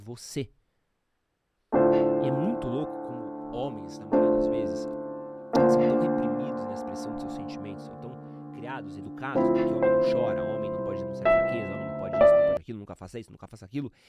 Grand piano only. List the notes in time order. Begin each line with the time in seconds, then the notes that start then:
1.72 D2 A2 A3 D4 F4 C5
4.12 A3 D4 F4 C5
5.53 D2 D3 A#3 D4 F4 C5
9.36 F3 C4 E4
9.82 C5
11.25 E5
12.13 E5
12.21 D5